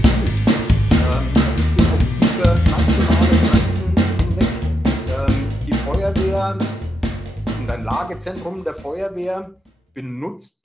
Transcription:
<<
  \new Staff \with { instrumentName = "Fingered electric bass" } { \clef bass \time 4/4 \key e \major \tempo 4 = 138 b,,8 gis,,8 r8 gis,,8 dis,8 b,,8 cis,8 dis,8 | e,8 b,8. r16 gis,16 e,16 r16 dis,16 cis,16 dis,16 e,8 e,16 r16 | fis,8. e,16 fis,8. fis,16 r8 dis,8 cis,16 r16 e,,16 fis,,16 | gis,,8. b,,16 b,,8. e,16 dis,8 gis,4 e,,8 |
fis,,8. gis,,16 a,,8. a,,16 r8 gis,,8 fis,,16 r16 e,,16 fis,,16 | e,,8. gis,,16 gis,,8 cis,8 b,,8 e,4 fis,,8 | }
  \new DrumStaff \with { instrumentName = "Drums" } \drummode { \time 4/4 <bd cymr sn>8 cymr16 cymr16 <cymr sn>8 <bd cymr>8 <bd cymr sn>8 cymr8 <cymr sn>8 <cymr sn>8 | <bd cymr sn>8 <bd cymr>8 <cymr sn>8 <bd cymr>16 cymr16 <bd sn>16 sn16 sn16 sn16 sn16 sn16 sn16 sn16 | <hh bd sn>8 hh8 <hh sn>8 <hh bd>16 hh16 <hh bd sn>8 hh8 <hh sn>8 <hh sn>8 | <hh bd sn>8 hh16 hh16 <hh sn>8 <hh bd>16 hh16 <hh bd sn>8 hh8 <hh sn>8 hh8 |
<hh bd sn>8 hh16 hh16 <hh sn>8 <hh bd>16 hh16 <hh bd sn>8 hh8 <hh sn>8 <hh sn>8 | <hh bd sn>8 <hh bd>8 <hh sn>8 <hh bd>16 hh16 <hh bd sn>8 hh8 r16 sn8 sn16 | }
>>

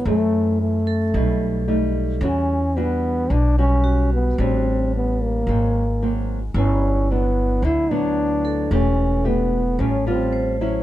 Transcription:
<<
  \new Staff \with { instrumentName = "Vibraphone" } { \time 4/4 \key e \dorian \tempo 4 = 111 r4. a'4 r4. | r2. fis'4~ | fis'8 r2. r8 | e'2 r4. a'8~ |
a'8 r2 r8 bis'4 | }
  \new Staff \with { instrumentName = "Trombone" } { \time 4/4 \key e \dorian a4 a2~ a8 r8 | cis'4 b4 d'8 cis'4 b8 | c'4 b8 bes2 r8 | cis'4 b4 e'8 d'4. |
cis'4 b4 cis'8 bis4 r8 | }
  \new Staff \with { instrumentName = "Nylon-string guitar" } { \time 4/4 \key e \dorian << { <e a c'>4. r8 <g a dis'>4 <g a dis'>4 | <g fis'>8 r8 <g d' fis'>4 r8 <g fis'>4. | <g c' d'>2 <fis ais bis>8 r8 <fis ais bis>8 r8 | <fis b>4 <fis b d'>4. <fis b d'>4. |
<a g'>4 <a d' g'>8 r8 <g cis' eis'>8 <g eis'>4 <fis cis' e'>8 | } \\ { fis,2 b,2 | e2 b,2 | a,2 gis,2 | g,2 d2 |
e2 a,2 | } >> }
  \new Staff \with { instrumentName = "Upright bass" } { \clef bass \time 4/4 \key e \dorian fis,2 b,,2 | e,2 b,,2 | a,,2 gis,,2 | g,,2 d,2 |
e,,2 a,,2 | }
>>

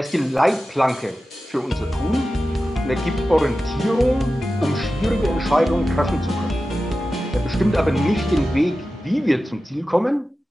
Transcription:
<<
  \new Staff \with { instrumentName = "Clean electric guitar" } { \time 4/4 \key ees \major \tempo 4 = 144 r1 | <ees' bes'>8 <bes g'>8 <bes g'>4. <aes f'>8 <bes g'>8 <bes g'>8 | <ees' bes'>8 <bes g'>8 <bes g'>4. <aes f'>8 <bes g'>8 <ees' c''>8 | <ees' c''>8 <c' aes'>8 <c' aes'>4. <bes g'>8 <c' aes'>8 <d' aes'>8 |
<d' bes'>8 <c' aes'>8 <d' aes'>4. <bes g'>8 <d' aes'>8 <f' d''>8 | ees'8 r2. r8 | }
  \new Staff \with { instrumentName = "Steel-string acoustic guitar" } { \time 4/4 \key ees \major r1 | r1 | r1 | <f, c ees aes c' f'>8 <ees aes c' f'>8 <ees aes c' f'>8 <ees aes c' f'>8 <f, c ees aes c' f'>8 <ees aes c' f'>8 <ees aes c' f'>8 <aes d' f'>8 |
<bes, f aes d' f'>8 <aes d' f'>8 <f aes d' f'>8 <aes d' f'>8 <bes, f aes d' f'>8 <aes d' f'>8 <f aes d' f'>8 <aes d' f'>8 | <ees g c' g' bes'>8 r2. r8 | }
  \new Staff \with { instrumentName = "FM bass" } { \clef bass \time 4/4 \key ees \major r1 | ees,4~ ees,16 r16 ees,4 bes,,4 c,8~ | c,4~ c,16 r16 c,8 c8 g,4 g,,8 | f,,4~ f,,16 r16 f,,8 f,8 f,4 bes,,8~ |
bes,,4~ bes,,16 r16 bes,,8 bes,8 f,4 d,8 | ees,8 r2. r8 | }
  \new DrumStaff \with { instrumentName = "Drums" } \drummode { \time 4/4 hh4 hh4 hh4 hh4 | <hh bd>8 <hh bd>8 <hh sn>8 <hh bd>8 <hh bd>8 <hh bd>8 <hh sn>8 <hh bd>8 | hh8 <hh bd>8 <hh sn>8 <hh bd>8 <hh bd>8 hh8 <hh sn>8 hho8 | <hh bd>8 <hh bd>8 <hh sn>8 <hh bd>8 <hh bd>8 <hh bd>8 <hh sn>8 <hho bd>8 |
hh8 <hh bd>8 <hh sn>8 <hh bd>8 <hh bd>8 <hh bd>8 sn8 sn16 sn16 | <cymc bd>4 r4 r4 r4 | }
>>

